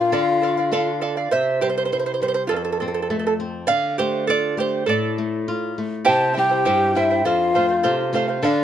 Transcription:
0.00 0.11 D4 medium
0.00 0.11 F4 medium
0.00 1.01 F4 medium
0.00 0.11 A#4 medium
0.00 0.11 D5 soft
0.00 0.12 F5 medium
0.00 1.01 F5 loud
0.12 1.27 D3 medium
0.12 0.41 A4 medium
0.12 0.42 D5 medium
0.12 0.42 F5 medium
0.42 0.56 A4 medium
0.42 0.57 D5 medium
0.42 0.56 F5 medium
0.57 0.71 D5 soft
0.57 0.72 F5 medium
0.71 1.29 D4 medium
0.71 1.29 F4 soft
0.71 1.00 A4 medium
0.71 1.29 A4 medium
0.71 1.00 D5 medium
0.71 1.01 F5 loud
1.01 1.16 A4 medium
1.01 1.16 D5 medium
1.01 1.16 F5 medium
1.17 1.31 D5 soft
1.17 1.31 F5 medium
1.31 2.47 C3 medium
1.31 1.59 C5 medium
1.31 1.62 E5 medium
1.61 1.90 G3 soft
1.61 1.68 G4 medium
1.61 1.68 C5 medium
1.69 1.76 C5 soft
1.78 1.84 C5 medium
1.85 1.91 C5 soft
1.92 2.20 E4 soft
1.92 1.98 C5 medium
1.99 2.05 C5 soft
2.06 2.13 C5 soft
2.14 2.21 C5 soft
2.22 2.49 G3 soft
2.22 2.27 C5 medium
2.28 2.33 C5 medium
2.34 2.42 C5 medium
2.47 3.65 F2 medium
2.47 2.55 F4 medium
2.47 2.55 A4 medium
2.56 2.64 A4 soft
2.65 2.71 A4 medium
2.72 2.79 A4 soft
2.80 3.09 C4 soft
2.80 2.87 A4 soft
2.88 2.93 A4 soft
2.94 3.01 A4 soft
3.02 3.09 A4 soft
3.10 3.38 A3 medium
3.10 3.17 A4 soft
3.19 3.26 A4 soft
3.27 3.33 A4 medium
3.40 3.68 C4 soft
3.67 4.84 D3 medium
3.67 3.95 D5 medium
3.67 3.98 F5 medium
3.98 4.27 A3 soft
3.98 4.26 G4 medium
3.98 4.29 C5 medium
4.27 4.57 F4 medium
4.27 4.55 A4 medium
4.27 4.56 D5 medium
4.57 4.86 A3 soft
4.57 4.85 G4 medium
4.57 4.89 C5 medium
4.86 6.02 A2 medium
4.86 5.72 A4 medium
4.86 5.73 D5 medium
5.18 5.46 A3 soft
5.48 5.76 F4 medium
5.78 6.06 A3 soft
6.05 6.64 C3 medium
6.05 6.33 E4 medium
6.05 6.35 G4 medium
6.05 6.34 C5 medium
6.05 6.32 E5 medium
6.05 6.33 G5 medium
6.05 6.34 A5 loud
6.10 6.36 C5 medium
6.34 6.83 G3 soft
6.34 6.84 C4 soft
6.34 6.49 E4 medium
6.34 6.84 E4 soft
6.34 6.96 G4 medium
6.34 6.49 C5 medium
6.34 6.49 E5 soft
6.34 6.48 G5 medium
6.39 6.98 G5 loud
6.50 6.64 E4 soft
6.50 6.65 C5 soft
6.50 6.65 G5 soft
6.65 7.23 G2 medium
6.65 6.95 E4 medium
6.65 6.95 G4 medium
6.65 6.95 C5 medium
6.65 6.94 E5 medium
6.65 6.95 G5 medium
6.95 7.19 G3 soft
6.95 7.19 C4 soft
6.95 7.25 E4 medium
6.95 7.19 E4 medium
6.95 7.10 E4 medium
6.95 7.10 C5 medium
6.95 7.10 E5 medium
6.95 7.27 E5 medium
6.95 7.09 G5 medium
7.10 7.25 E4 soft
7.10 7.24 C5 soft
7.10 7.25 G5 soft
7.24 7.82 F2 medium
7.24 8.13 F4 medium
7.24 7.53 A4 medium
7.24 7.54 C5 medium
7.24 8.14 F5 medium
7.24 7.54 F5 medium
7.54 8.02 A3 medium
7.54 8.02 C4 soft
7.54 8.03 F4 medium
7.54 7.69 A4 medium
7.54 7.68 C5 medium
7.54 7.67 F5 medium
7.68 7.82 C5 soft
7.68 7.83 F5 soft
7.83 8.42 C3 medium
7.83 8.13 A4 medium
7.83 8.13 C5 medium
7.83 8.13 F5 medium
8.13 8.37 A3 medium
8.13 8.37 C4 soft
8.13 8.37 F4 medium
8.13 8.28 A4 medium
8.13 8.28 C5 medium
8.13 8.27 F5 medium
8.28 8.43 C5 soft
8.28 8.43 F5 soft
8.43 8.63 D3 medium
8.43 8.63 D4 medium
8.43 8.63 A4 medium
8.43 8.63 D5 medium
8.43 8.63 F5 medium

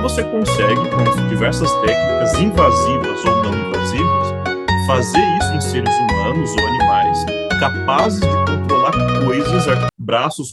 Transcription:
0.00 0.19 D#2 medium
0.00 0.18 A#3 medium
0.00 0.19 D#4 soft
0.00 0.19 F#4 soft
0.00 0.19 A#4 soft
0.00 0.42 D#5 medium
0.20 0.39 D#4 soft
0.20 0.39 F#4 soft
0.20 0.39 A#4 soft
0.42 0.75 B1 medium
0.42 0.89 B2 medium
0.47 0.53 C#5 medium
0.55 0.60 C#5 medium
0.61 0.67 C#5 medium
0.67 0.89 B3 soft
0.67 0.90 C#4 soft
0.67 0.90 D#4 soft
0.67 0.75 C#5 soft
0.76 0.82 C#5 medium
0.84 0.89 C#5 soft
0.91 1.07 B1 medium
0.91 1.29 B3 soft
0.91 1.29 C#4 soft
0.91 1.29 D#4 soft
0.91 0.97 C#5 soft
0.99 1.04 C#5 soft
1.06 1.11 C#5 medium
1.15 1.60 B1 medium
1.15 1.60 F#3 medium
1.15 1.64 B4 medium
1.37 1.62 B3 soft
1.37 1.62 C#4 soft
1.37 1.62 D#4 soft
1.63 1.81 B3 soft
1.63 1.81 C#4 soft
1.63 1.81 D#4 soft
1.63 1.84 C#5 medium
1.85 2.15 E2 medium
1.85 2.30 E3 medium
1.85 2.30 E5 medium
2.08 2.31 E4 soft
2.08 2.32 F#4 soft
2.08 2.33 G#4 soft
2.32 2.47 E2 medium
2.32 2.70 E4 soft
2.32 2.70 F#4 soft
2.32 2.71 G#4 soft
2.32 2.40 D#5 medium
2.54 3.01 E2 medium
2.54 3.00 B2 medium
2.54 3.03 C#5 medium
2.78 3.00 E4 soft
2.78 2.99 F#4 soft
2.78 3.00 G#4 medium
3.01 3.20 E4 soft
3.01 3.20 F#4 soft
3.01 3.20 G#4 soft
3.01 3.26 B4 medium
3.24 3.57 F#2 medium
3.24 3.71 F#3 medium
3.24 3.43 C#5 medium
3.43 3.50 B4 medium
3.48 3.70 C#4 soft
3.48 3.71 F#4 soft
3.48 3.70 A#4 medium
3.52 3.73 A#4 medium
3.71 3.89 F#2 medium
3.71 4.10 C#4 soft
3.71 4.11 F#4 soft
3.71 4.11 A#4 soft
3.71 3.98 B4 medium
3.96 4.44 F#2 medium
3.96 4.43 C#3 medium
3.96 4.47 C#5 medium
4.20 4.45 C#4 soft
4.20 4.44 F#4 soft
4.20 4.45 A#4 soft
4.46 4.65 C#4 soft
4.46 4.64 F#4 soft
4.46 4.65 A#4 soft
4.46 4.52 F#5 medium
4.68 5.00 F#2 medium
4.68 5.15 F#3 soft
4.68 5.13 A#5 medium
4.93 5.17 F#4 soft
4.93 5.17 G#4 soft
4.93 5.17 A#4 medium
5.14 5.32 F#2 medium
5.14 5.56 F#4 soft
5.14 5.40 G#5 medium
5.19 5.56 G#4 soft
5.19 5.56 A#4 soft
5.40 5.86 F#2 medium
5.40 5.86 C#3 medium
5.40 5.84 F#5 medium
5.64 5.85 F#4 soft
5.64 5.86 G#4 soft
5.64 5.86 A#4 soft
5.86 6.05 F#4 soft
5.86 6.06 G#4 soft
5.86 6.06 A#4 soft
5.86 6.08 G#5 medium
6.09 6.41 E2 medium
6.09 6.55 E3 medium
6.09 6.58 B5 medium
6.35 6.56 D#4 soft
6.35 6.56 E4 soft
6.35 6.57 G#4 soft
6.56 6.72 E2 medium
6.56 6.95 D#4 soft
6.56 6.95 E4 soft
6.56 6.96 G#4 soft
6.56 6.79 A#5 loud
6.78 7.26 E2 medium
6.78 7.25 B2 medium
6.78 7.24 G#5 medium
7.02 7.25 D#4 soft
7.02 7.26 E4 soft
7.02 7.26 G#4 medium
7.27 7.46 D#4 soft
7.27 7.46 E4 soft
7.27 7.46 G#4 soft
7.27 7.49 D#5 medium
7.50 7.82 F#2 medium
7.50 7.97 F#3 medium
7.50 7.98 F#5 medium
7.74 7.95 E4 soft
7.74 7.96 F#4 soft
7.74 7.96 A#4 soft
7.96 8.14 F#2 medium
7.96 8.36 E4 soft
7.96 8.36 F#4 soft
7.96 8.36 A#4 soft
7.96 8.05 E5 medium
8.22 8.69 F#2 medium
8.22 8.69 C#3 medium
8.22 8.45 C#5 medium
8.47 8.68 E4 soft
8.47 8.68 F#4 soft
8.47 8.53 A#4 medium
8.47 8.69 A#4 soft
8.69 8.88 E4 soft
8.69 8.88 F#4 soft
8.69 8.89 A#4 soft
8.69 8.92 C#5 medium
8.93 9.25 B1 medium
8.93 9.41 B3 soft
8.93 8.98 D#5 medium
8.99 9.07 D#5 medium
9.08 9.14 D#5 medium
9.15 9.39 B4 soft
9.15 9.40 C#5 soft
9.15 9.20 D#5 medium
9.15 9.41 D#5 medium
9.21 9.28 D#5 soft
9.29 9.38 D#5 soft
9.39 9.47 F#4 soft
9.39 9.80 B4 soft
9.39 9.81 C#5 soft
9.39 9.44 D#5 soft
9.39 9.81 D#5 soft
9.43 9.58 B1 medium
9.43 9.52 D#5 medium
9.48 9.54 F#4 soft
9.53 9.61 F#4 soft
9.53 9.57 D#5 medium
9.59 9.67 D#5 medium
9.63 9.89 B1 medium
9.63 9.89 F#3 medium
9.63 9.69 F#4 soft
9.68 9.75 D#5 medium
9.72 9.78 F#4 soft
9.72 9.81 D#5 soft
9.80 9.86 F#4 soft
9.80 9.89 D#5 soft

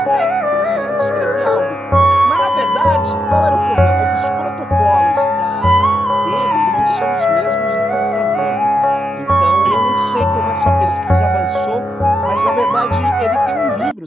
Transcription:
0.00 0.50 C#2 medium
0.00 1.00 G#2 medium
0.00 1.51 C#3 medium
0.06 0.20 G#5 loud
0.06 tabla tin medium
0.19 0.32 E5 medium
0.30 0.43 F#5 medium
0.42 0.66 D5 medium
0.51 2.53 C#2 medium
0.51 tabla te medium
0.64 0.78 E5 medium
0.77 0.90 C#5 medium
0.77 tabla te medium
0.89 1.01 D5 medium
0.99 3.01 G#2 medium
0.99 1.13 C#5 medium
0.99 tabla na medium
1.11 1.23 D5 medium
1.22 1.35 B4 medium
1.22 tabla na medium
1.33 1.47 C#5 medium
1.46 1.60 A4 medium
1.46 tabla na medium
1.51 2.02 C#3 medium
1.58 1.70 C#5 medium
1.92 2.37 C#6 loud
1.92 tabla na medium
1.92 tabla ge medium
2.02 3.51 C#3 medium
2.35 2.83 B5 loud
2.35 tabla na medium
2.54 5.29 C#2 medium
2.81 3.29 A5 medium
2.81 tabla tin medium
2.81 tabla ge medium
3.01 3.78 G#2 medium
3.09 tabla na medium
3.28 3.76 G#5 medium
3.28 tabla na medium
3.28 tabla ge medium
3.51 4.29 C#3 medium
3.51 tabla te medium
3.75 5.79 G#2 soft
3.75 4.46 F#5 medium
3.75 tabla na medium
3.75 tabla ge medium
4.24 tabla na medium
4.29 4.78 C#3 medium
4.70 5.16 G#5 medium
4.70 tabla tin medium
4.70 tabla ge medium
4.78 6.30 C#3 medium
4.94 tabla na medium
5.15 5.61 A5 medium
5.15 tabla na medium
5.30 7.27 C#2 medium
5.61 5.85 B5 loud
5.61 tabla tin medium
5.61 tabla ge medium
5.79 7.77 G#2 medium
5.84 6.07 C#6 medium
6.06 6.53 B5 medium
6.10 tabla na medium
6.30 6.77 C#3 medium
6.30 tabla na medium
6.51 6.75 A5 medium
6.51 tabla te medium
6.67 tabla te medium
6.73 8.27 C#3 medium
6.73 6.98 G#5 medium
6.79 tabla ke medium
6.90 tabla te soft
6.97 7.21 F#5 medium
7.02 tabla na medium
7.20 7.42 E5 medium
7.28 9.26 C#2 medium
7.43 7.91 E5 medium
7.47 tabla tin medium
7.78 9.75 G#2 medium
7.89 8.14 F#5 medium
7.89 tabla na medium
8.12 8.36 E5 medium
8.27 8.77 C#3 medium
8.35 8.59 F#5 medium
8.35 tabla na medium
8.57 9.04 G#5 medium
8.77 10.25 C#3 medium
8.84 tabla na medium
9.26 11.22 C#2 medium
9.26 9.73 C#6 loud
9.26 tabla na medium
9.26 tabla ge medium
9.72 11.71 G#2 medium
9.72 10.18 B5 medium
9.72 tabla na medium
10.16 10.62 A5 medium
10.20 tabla tin medium
10.20 tabla ge medium
10.25 10.73 C#3 medium
10.44 tabla na medium
10.61 11.02 G#5 medium
10.66 tabla na medium
10.66 tabla ge medium
10.73 12.22 C#3 medium
10.88 tabla te medium
11.04 11.76 F#5 medium
11.04 11.09 G#5 soft
11.10 tabla na medium
11.10 tabla ge medium
11.22 13.18 C#2 medium
11.55 tabla na medium
11.72 13.67 G#2 medium
12.00 12.15 G#5 medium
12.00 tabla tin medium
12.00 tabla ge medium
12.13 12.27 A5 medium
12.22 12.70 C#3 medium
12.22 12.38 B5 medium
12.22 tabla na medium
12.36 12.50 C#6 loud
12.46 12.60 A5 medium
12.46 tabla na medium
12.59 12.72 B5 medium
12.70 13.91 C#3 medium
12.70 12.77 C#6 medium
12.75 12.82 E6 medium
12.80 12.89 D6 medium
12.90 13.01 A5 loud
12.90 tabla tin medium
12.90 tabla ge medium
13.02 13.13 G#5 medium
13.12 13.24 F#5 medium
13.18 13.91 C#2 medium
13.23 13.35 E5 medium
13.34 13.48 G#5 medium
13.34 tabla na medium
13.46 13.58 F#5 medium
13.56 13.70 E5 medium
13.68 13.91 G#2 medium
13.68 13.78 D5 medium
13.78 13.91 F#5 medium
13.78 tabla te medium

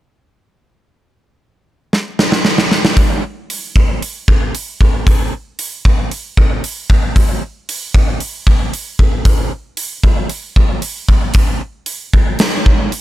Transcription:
1.93 snare medium
2.19 snare medium
2.32 snare medium
2.45 snare medium
2.58 snare medium
2.71 snare medium
2.85 snare loud
2.97 kick medium
2.97 open hi-hat soft
3.50 open hi-hat medium
3.76 kick medium
4.02 open hi-hat soft
4.28 kick medium
4.55 open hi-hat soft
4.81 kick medium
5.07 kick medium
5.07 open hi-hat soft
5.59 open hi-hat medium
5.85 kick medium
6.11 open hi-hat soft
6.37 kick medium
6.64 open hi-hat soft
6.90 kick medium
7.16 kick medium
7.16 open hi-hat soft
7.69 open hi-hat medium
7.94 kick medium
8.20 open hi-hat soft
8.47 kick medium
8.73 open hi-hat soft
8.99 kick medium
9.25 kick loud
9.25 open hi-hat soft
9.77 open hi-hat medium
10.04 kick medium
10.29 open hi-hat soft
10.56 kick medium
10.82 open hi-hat soft
11.09 kick medium
11.34 kick loud
11.34 open hi-hat soft
11.86 open hi-hat medium
12.13 kick medium
12.39 snare loud
12.39 open hi-hat soft
12.66 kick medium
12.92 open hi-hat soft

